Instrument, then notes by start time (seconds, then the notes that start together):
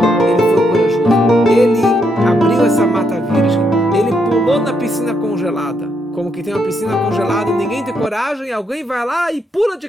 nylon-string guitar
Already playing: F3
0.00 A3 D4 C5
0.20 A#4
0.39 A4
0.57 A#4
0.75 A4
1.05 A#2 A#3
1.09 D4 G4
1.29 A#4
1.46 A4
1.83 G4
2.02 E4
2.16 A#2 G#3 A#3
2.21 F4
2.41 E4
2.59 D4
2.78 E4
2.96 D4
3.29 A2 E3 G3
3.34 C#4
3.72 E4
3.92 G4
4.11 F4
4.31 E4
4.47 D3 F3
4.51 A3 D4
6.55 A4
6.85 A2 A3
6.90 C4 G4
7.11 F4
7.29 E4
7.47 F4
7.65 E4
7.95 D3 B3
8.03 D4